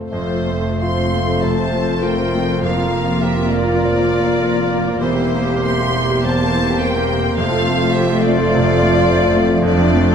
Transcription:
Already playing: C3 A3 C4 F4 A4
0.09 F1 F2 A3 C4 F4 C5
0.14 A3 F4
0.30 C4
0.46 A3
0.64 C4
0.80 F4 F5 C6
0.97 C4
1.14 A3
1.28 C4
1.42 C3 C5 A5
1.58 C4
1.72 A3
1.87 C4
2.02 F4 A#4 G5
2.17 C4
2.34 A3
2.49 C4
2.62 F2 A#3 A#4 F5
2.66 A#3
2.77 F4
2.91 A#3
3.05 F4
3.21 G4 A#4 E5
3.35 F4
3.51 A#3 F4 D5
3.68 F4
3.83 F3
3.98 F4
4.14 A#3
4.27 F4
4.42 A#4
4.57 F4
4.73 A#3
4.86 F4
4.99 E1 E2 C4 E4 G4 C5
5.15 G4
5.35 A#3
5.49 G4
5.65 C5 E5 C6
5.81 G4
5.97 A#3
6.11 G4
6.24 E2 C5 A5
6.40 A#3
6.54 E3
6.70 G4
6.82 A#4 C5 G5
6.97 G4
7.12 A#3
7.24 G4
7.36 F1 F2 A3 F4 F5
7.41 A3 A4
7.51 F4
7.65 A3
7.82 F4
7.94 G4 C5 E5
8.09 F4
8.22 A3 F4 D5
8.38 F4
8.55 C3
8.67 F4
8.82 A3
8.96 F4
9.08 C5
9.23 F4
9.35 A3
9.49 F4
9.62 F1 F2 A3 C4 D4 F4 D5
9.66 F2 C5
9.81 D4
9.94 A3 C4 D4
10.12 D4

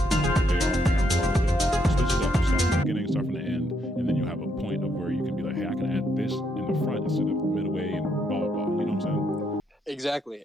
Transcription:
0.11 F1 D#4 F4 C5 F5, open hi-hat, mid tom, shaker
0.24 F1 G#4, shaker
0.36 F1 C4, kick, shaker
0.49 F1 C5, shaker
0.61 F1 D#4, open hi-hat, shaker
0.73 F1 C4, shaker
0.85 F1 C4 F4 C5 F5, kick, shaker
0.98 F1 G3, shaker
1.10 F2 G#4, open hi-hat, shaker
1.23 F1 G4, shaker
1.35 F1 G4, kick, shaker
1.48 F2 C5, shaker
1.60 F1 D#4, open hi-hat, shaker
1.73 F1 G#4, shaker
1.85 F1 C4, kick, mid tom, shaker
1.97 D#1 C5, shaker
2.10 F1 G4, open hi-hat, shaker
2.22 F1 D4, shaker
2.34 F2 D#4 F4 C5 F5, kick, shaker
2.47 F1 C4, shaker
2.59 F2 B3, open hi-hat, shaker
2.72 F2 G4, mid tom, shaker
2.84 G3 C4 D#4 G4 D#5 G5, downlifter
2.97 G3
3.09 C4 G4, mid tom, shaker
3.21 G4, shaker
3.34 G4, shaker
3.46 B3 C5
3.58 D#4, shaker
3.71 G4, shaker
3.83 C4, shaker
3.96 B3 C5
4.08 C4 D#4 G4 C5, mid tom, shaker
4.21 C4, shaker
4.33 C4, shaker
4.45 G3, shaker
4.58 G4, shaker
4.70 D4 G4, shaker
4.82 C4 G4 C5 F5, shaker
4.95 C5
5.07 C4 D#4, shaker
5.20 G4, shaker
5.32 C4, shaker
5.45 C5
5.57 D#4, shaker
5.69 C4, shaker
5.82 C4, shaker
5.94 G3
6.06 C4 G4, shaker
6.19 G4, shaker
6.31 C4 G4 C5, shaker
6.44 C5, shaker
6.56 D#4, shaker
6.69 G4, mid tom, shaker
6.81 G#3 C4 D#4 G4 G#4 C5, shaker
6.93 C5
7.05 D#4, mid tom, shaker
7.18 C4, shaker
7.30 C4, shaker
7.43 G3 D#4
7.55 G#4, shaker
7.68 G4, shaker
7.80 G4, shaker
7.93 D#4 C5
8.05 G#3 D#4 G#4, mid tom, shaker
8.17 G#4, shaker
8.29 C4, shaker
8.42 C5, shaker
8.54 D#4, shaker
8.67 C4 F4, shaker
8.79 G#3 C4 D#4 G#4, shaker
8.92 G3
9.04 D#4 G#4, mid tom, shaker
9.16 G4, shaker
9.29 G4, shaker
9.41 C5
9.53 D#4, shaker

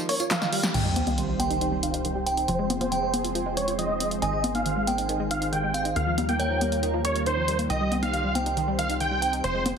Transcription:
0.09 A#3 C#5, open hi-hat
0.20 F4, closed hi-hat, tambourine
0.31 F3 F5, snare, clap, closed hi-hat, tambourine
0.41 D#3, snare, tambourine
0.52 G3, open hi-hat
0.63 G4, snare, tambourine
0.74 C2 D#3 G3 C4 G4 C5 D#5 G5, closed hi-hat, crash, sub drop
0.85 G3
0.96 C4, closed hi-hat, high conga
1.07 D#4 F5, closed hi-hat, high conga
1.18 D#3, closed hi-hat
1.29 G3
1.40 C4 G5, closed hi-hat, high conga
1.50 D#4, closed hi-hat
1.61 D#3, closed hi-hat
1.72 G3
1.83 D#3 F5, closed hi-hat
1.94 D#4, closed hi-hat
2.04 D#3 G5, closed hi-hat
2.15 G3
2.26 C4 G5, closed hi-hat
2.37 D#4, closed hi-hat
2.48 F1 F3 G#3 G#4 C5, closed hi-hat
2.59 G#3
2.70 C4, closed hi-hat, high conga
2.81 F4 C5, closed hi-hat, high conga
2.92 F3 G5, closed hi-hat
3.02 G#3
3.13 C4, closed hi-hat, high conga
3.24 F4, closed hi-hat
3.35 F3, closed hi-hat
3.46 G#3
3.57 F3 C#5, closed hi-hat
3.68 F4, closed hi-hat
3.79 F3 D#5, closed hi-hat
3.89 G#3
4.00 C4, closed hi-hat
4.11 F4, closed hi-hat
4.22 G#1 D#3 G#4 D#5 G#5, closed hi-hat
4.33 G#3
4.44 C4, closed hi-hat, high conga
4.55 D#4 F5, closed hi-hat, high conga
4.66 D#3, closed hi-hat
4.76 G#3
4.87 C4 G5, closed hi-hat, high conga
4.98 D#4, closed hi-hat
5.09 D#3, closed hi-hat
5.20 G#3
5.31 D#3 F5, closed hi-hat
5.42 D#4, closed hi-hat
5.52 D#3 G5, closed hi-hat
5.63 G#3
5.74 C4 F5, closed hi-hat
5.85 D#4, closed hi-hat
5.96 D#2 D#3 G3 A#3 F4 A#4 F5, closed hi-hat
6.07 F3
6.18 G3, closed hi-hat, high conga
6.29 A#3 G5, closed hi-hat, high conga
6.39 D#3 C#5, closed hi-hat
6.50 F3
6.61 G3, closed hi-hat, high conga
6.72 A#3, closed hi-hat
6.83 D#3, closed hi-hat
6.94 F3
7.05 D#3 C#5, closed hi-hat
7.15 A#3, closed hi-hat
7.26 D#3 C5, closed hi-hat
7.37 F3
7.48 G3, closed hi-hat
7.59 A#3, closed hi-hat
7.70 C2 D#3 C4 G4 C5 D#5 G5, closed hi-hat
7.81 G3
7.92 C4, closed hi-hat, high conga
8.03 D#4 F5, closed hi-hat, high conga
8.13 D#3, closed hi-hat
8.24 G3
8.35 C4 G5, closed hi-hat, high conga
8.46 D#4, closed hi-hat
8.57 D#3, closed hi-hat
8.68 G3
8.79 D#3 F5, closed hi-hat
8.90 D#4, closed hi-hat
9.00 D#3 G5, closed hi-hat
9.11 G3
9.22 C4 G5, closed hi-hat
9.33 D#4, closed hi-hat
9.44 F1 F3 G#3 G#4 C5, closed hi-hat
9.55 G#3
9.66 C4, closed hi-hat, high conga

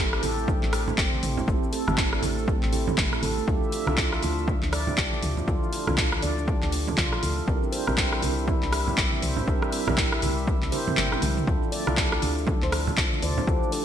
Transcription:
Already playing: G1 A3 C4 E4 G4 A4
0.13 cross-stick, shaker
0.22 A1 A4, open hi-hat, muted conga, high conga, shaker
0.37 A3, shaker
0.47 D4, kick, high conga, low conga, shaker
0.63 A1, clap, muted conga, shaker
0.72 A3, cross-stick, open hi-hat, shaker
0.88 high conga, low conga, shaker
0.98 G1 C4, kick, clap, muted conga, shaker
1.13 high conga, shaker
1.23 A1 E4, mid tom, open hi-hat, shaker
1.37 muted conga, low conga, shaker
1.47 A1 A3 C4 E4 G4 A4, kick, shaker
1.63 shaker
1.73 A4, open hi-hat, shaker
1.87 G1 A3 C4 E4 G4 A4, cross-stick, mid tom, muted conga, high conga, low conga, shaker
1.97 D4, kick, clap, shaker
2.13 cross-stick, shaker
2.22 A1 A3, open hi-hat, high conga, low conga, shaker
2.38 shaker
2.48 C4, kick, shaker
2.63 A1, clap, muted conga, high conga, shaker
2.72 C4 E4 G4 A4, open hi-hat, high conga, shaker
2.88 mid tom, low conga, shaker
2.97 G1 A3, kick, clap, mid tom, muted conga, high conga, shaker
3.13 cross-stick, shaker
3.23 A1 A4, open hi-hat, high conga, shaker
3.38 A3, muted conga, shaker
3.47 D2 D3 F3 D4 E4 F4 G4 A4 E5, kick, shaker
3.63 shaker
3.72 D4, open hi-hat, shaker
3.87 C2 D4 E4 F4 A4, cross-stick, muted conga, high conga, shaker
3.97 F4, kick, clap, shaker
4.13 cross-stick, shaker
4.22 D2 A4, open hi-hat, muted conga, high conga, shaker
4.38 shaker
4.48 D4, kick, high conga, low conga, shaker
4.62 D2 D4, clap, muted conga, shaker
4.73 D5, cross-stick, open hi-hat, shaker
4.87 D4, high conga, low conga, shaker
4.97 C2 G4, kick, clap, muted conga, shaker
5.12 high conga, shaker
5.23 D2 D4, mid tom, open hi-hat, shaker
5.37 muted conga, low conga, shaker
5.47 D2 D4 E4 F4 A4, kick, shaker
5.63 shaker
5.72 A4, open hi-hat, shaker
5.87 C2 D4 E4 F4 A4, cross-stick, mid tom, muted conga, high conga, low conga, shaker
5.97 D4, kick, clap, shaker
6.12 D4, cross-stick, shaker
6.22 D2 D5, open hi-hat, high conga, shaker
6.37 D4, shaker
6.48 G4, kick, shaker
6.62 D2, clap, muted conga, high conga, shaker
6.72 D4, open hi-hat, high conga, shaker
6.87 mid tom, low conga, shaker
6.98 C2 F4, kick, clap, mid tom, muted conga, high conga, shaker
7.12 cross-stick, shaker
7.23 D2 A4, open hi-hat, high conga, shaker
7.38 muted conga, shaker
7.48 C2 C3 G3 C4 D4 E4 G4 A#4 E5, kick, shaker
7.63 C4, shaker
7.72 C5, open hi-hat, shaker
7.87 A#1 C4 D4 E4 G4 A#4, cross-stick, muted conga, high conga, shaker
7.97 E4, kick, clap, shaker
8.12 cross-stick, shaker
8.22 C2 C4, open hi-hat, muted conga, high conga, shaker
8.38 shaker
8.47 E4, kick, high conga, low conga, shaker
8.62 C2, clap, muted conga, shaker
8.73 G4, cross-stick, open hi-hat, shaker
8.87 high conga, low conga, shaker
8.97 A#1 C4, kick, clap, muted conga, shaker
9.12 C4, high conga, shaker
9.22 C2 C5, mid tom, open hi-hat, shaker
9.36 C4, muted conga, low conga, shaker
9.47 C2 D4 E4 G4 A#4, kick, shaker
9.62 cross-stick, shaker
9.72 C4, open hi-hat, shaker
9.87 A#1 D4 E4 G4 A#4, cross-stick, mid tom, muted conga, high conga, low conga, shaker
9.97 E4, kick, clap, shaker
10.12 cross-stick, shaker
10.22 C2 G4, open hi-hat, high conga, low conga, shaker
10.38 shaker
10.47 C4, kick, shaker
10.62 C2 C4, clap, muted conga, high conga, shaker
10.72 D4 E4 G4 A#4 C5, open hi-hat, high conga, shaker
10.87 C4, mid tom, low conga, shaker
10.97 G1 E4, clap, mid tom, high tom, muted conga, high conga, shaker
11.12 cross-stick, high tom, shaker
11.22 C2 C4, open hi-hat, mid tom, high conga, shaker
11.37 mid tom, muted conga, shaker
11.47 D2 D3 F3 A3 D4 E4 F4 A4, kick, shaker
11.62 D4, shaker
11.72 D5, open hi-hat, shaker
11.87 C2 D4 E4 F4 A4, cross-stick, muted conga, high conga, shaker
11.97 G4, kick, clap, shaker
12.12 cross-stick, shaker
12.22 D2 D4, open hi-hat, muted conga, high conga, shaker
12.38 shaker
12.47 A4, kick, high conga, low conga, shaker
12.62 D2 C5, clap, muted conga, shaker
12.72 A4, cross-stick, open hi-hat, shaker
12.87 high conga, low conga, shaker
12.97 C2 D4, kick, clap, muted conga, shaker
13.12 D4, high conga, shaker
13.22 D2 C5 D5, mid tom, open hi-hat, shaker
13.37 D4, muted conga, low conga, shaker
13.47 D2 D4 E4 F4 G4 A4, kick, shaker
13.63 shaker
13.72 D4 A4, open hi-hat, shaker

